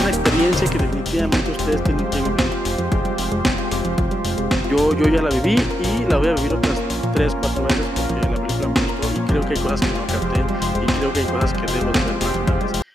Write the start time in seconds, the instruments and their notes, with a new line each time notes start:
Already playing: analog polysynth G3 A#3 D#4 G4, analog synth pad G3 A#3 C#4, analog synth lead G4
0.00 analog synth bass D#1, snare, open hi-hat
0.13 analog synth bass D#1, synth arpeggio sound A#3, closed hi-hat, cabasa
0.26 analog synth bass A#1, synth arpeggio sound D#4, kick, snare, clap, closed hi-hat, cabasa
0.39 synth arpeggio sound G4, closed hi-hat, high tom, cabasa
0.53 analog synth bass D#1, analog polysynth G3 A#3 D#4 C5, open hi-hat, mid tom
0.66 analog synth bass D#1, synth arpeggio sound D#3, closed hi-hat, mid tom, cabasa
0.79 analog synth bass F1, analog synth pad F3 G#3 F4 G4 C5, synth arpeggio sound F3, analog polysynth G#3 C4 F4 G4, kick, closed hi-hat
0.93 synth arpeggio sound G3, closed hi-hat
1.06 analog synth bass F1, open hi-hat
1.19 analog synth bass F1, synth arpeggio sound G#3, closed hi-hat
1.32 analog synth bass F1, synth arpeggio sound C4, kick, snare, closed hi-hat
1.46 synth arpeggio sound F4, closed hi-hat
1.59 analog synth bass F1, analog polysynth G#3 C4 F4 G4, open hi-hat
1.72 analog synth bass F1, synth arpeggio sound F3, closed hi-hat
1.85 analog synth bass F1, synth arpeggio sound F3, kick, closed hi-hat
1.99 synth arpeggio sound G3, closed hi-hat
2.12 analog synth bass F1, open hi-hat
2.25 analog synth bass F1, synth arpeggio sound G#3, closed hi-hat
2.39 analog synth bass F1, synth arpeggio sound C4, kick, snare, closed hi-hat
2.52 synth arpeggio sound F4, closed hi-hat
2.65 analog synth bass F1, open hi-hat
2.78 analog synth bass F2, synth arpeggio sound F3, closed hi-hat
2.92 analog synth bass F1, synth arpeggio sound F3, analog polysynth G#3 C4 F4 G4, kick, closed hi-hat
3.05 synth arpeggio sound G3, closed hi-hat
3.18 analog synth bass F1, open hi-hat
3.32 analog synth bass F1, synth arpeggio sound G#3, closed hi-hat
3.45 analog synth bass F1, synth arpeggio sound C4, kick, snare, closed hi-hat
3.58 synth arpeggio sound F4, closed hi-hat
3.71 analog synth bass F1, analog polysynth G#3 C4 F4 G4, open hi-hat
3.85 analog synth bass F1, synth arpeggio sound F3, closed hi-hat
3.98 analog synth bass F1, synth arpeggio sound F3, kick, closed hi-hat
4.11 synth arpeggio sound G3, closed hi-hat
4.25 analog synth bass F1, open hi-hat
4.38 analog synth bass F1, synth arpeggio sound G#3, closed hi-hat
4.51 analog synth bass F1, synth arpeggio sound C4, kick, snare, closed hi-hat
4.64 synth arpeggio sound F4, closed hi-hat
4.78 analog synth bass F1, open hi-hat
4.91 analog synth bass F2, synth arpeggio sound F3, closed hi-hat
5.04 analog synth bass A#1, synth arpeggio sound F3, analog synth pad A#3 C#4, analog polysynth A#3 C#4 F4 A#4, kick, closed hi-hat
5.17 synth arpeggio sound A#3, closed hi-hat
5.31 analog synth bass A#1, open hi-hat
5.44 analog synth bass A#1, synth arpeggio sound C#4, closed hi-hat
5.57 analog synth bass A#1, synth arpeggio sound F4, kick, snare, closed hi-hat
5.71 synth arpeggio sound A#4, closed hi-hat
5.84 analog synth bass A#1, analog polysynth A#3 C#4 F4 A#4, open hi-hat
5.97 analog synth bass A#1, synth arpeggio sound F3, closed hi-hat
6.10 analog synth bass A#1, synth arpeggio sound F3, kick, closed hi-hat
6.24 synth arpeggio sound A#3, closed hi-hat
6.37 analog synth bass A#1, open hi-hat
6.50 analog synth bass A#1, synth arpeggio sound C#4, closed hi-hat
6.63 analog synth bass A#1, synth arpeggio sound F4, kick, snare, closed hi-hat
6.77 synth arpeggio sound A#4, closed hi-hat
6.90 analog synth bass A#1, open hi-hat
7.03 analog synth bass A#2, synth arpeggio sound F3, closed hi-hat
7.17 analog synth bass A#1, synth arpeggio sound F3, analog polysynth A#3 C#4 F4 A#4, kick, closed hi-hat
7.30 synth arpeggio sound A#3, closed hi-hat
7.43 analog synth bass A#1, open hi-hat
7.56 analog synth bass A#1, synth arpeggio sound C#4, closed hi-hat
7.70 analog synth bass A#1, synth arpeggio sound F4, kick, snare, closed hi-hat
7.83 synth arpeggio sound A#4, closed hi-hat
7.96 analog synth bass A#1, analog polysynth A#3 C#4 F4 A#4, open hi-hat
8.09 analog synth bass A#1, synth arpeggio sound F3, closed hi-hat
8.23 analog synth bass A#1, synth arpeggio sound F3, kick, closed hi-hat
8.36 synth arpeggio sound A#3, closed hi-hat
8.49 analog synth bass A#1, open hi-hat
8.63 analog synth bass A#1, synth arpeggio sound C#4, closed hi-hat
8.76 analog synth bass A#1, synth arpeggio sound F4, kick, snare, closed hi-hat
8.89 synth arpeggio sound A#4, closed hi-hat
9.02 analog synth bass A#1, analog polysynth A#3 C#4 F4 C#5, open hi-hat
9.16 analog synth bass A#2, synth arpeggio sound F3, closed hi-hat
9.29 analog synth bass F1, synth arpeggio sound F3, analog synth pad F3 G#3 G4 C5, analog polysynth G#3 C4 F4 G4, kick, closed hi-hat
9.42 synth arpeggio sound G3, closed hi-hat
9.56 analog synth bass F1, open hi-hat
9.69 analog synth bass F1, synth arpeggio sound G#3, closed hi-hat
9.82 analog synth bass F1, synth arpeggio sound C4, kick, snare, closed hi-hat
9.95 synth arpeggio sound F4, closed hi-hat
10.09 analog synth bass F1, analog polysynth G#3 C4 F4 G4, open hi-hat
10.22 analog synth bass F1, synth arpeggio sound F3, closed hi-hat
10.35 analog synth bass F1, synth arpeggio sound F3, kick, closed hi-hat
10.48 synth arpeggio sound G3, closed hi-hat
10.62 analog synth bass F1, open hi-hat
10.75 analog synth bass F1, synth arpeggio sound G#3, closed hi-hat
10.88 analog synth bass F1, synth arpeggio sound C4, kick, snare, closed hi-hat
11.02 synth arpeggio sound F4, closed hi-hat
11.15 analog synth bass F1, open hi-hat
11.28 analog synth bass F2, synth arpeggio sound F3, closed hi-hat
11.41 analog synth bass F1, synth arpeggio sound F3, analog polysynth G#3 C4 F4 G4, kick, closed hi-hat
11.55 synth arpeggio sound G3, closed hi-hat
11.68 analog synth bass F1, open hi-hat
11.81 analog synth bass F1, synth arpeggio sound G#3, closed hi-hat
11.94 analog synth bass F1, synth arpeggio sound C4, kick, snare, closed hi-hat
12.08 synth arpeggio sound F4, closed hi-hat
12.21 analog synth bass F1, analog polysynth G#3 C4 F4 G4, open hi-hat
12.34 analog synth bass F1, synth arpeggio sound F3, closed hi-hat
12.47 analog synth bass F1, synth arpeggio sound F3, kick, closed hi-hat
12.61 synth arpeggio sound G3, closed hi-hat
12.74 analog synth bass F1, open hi-hat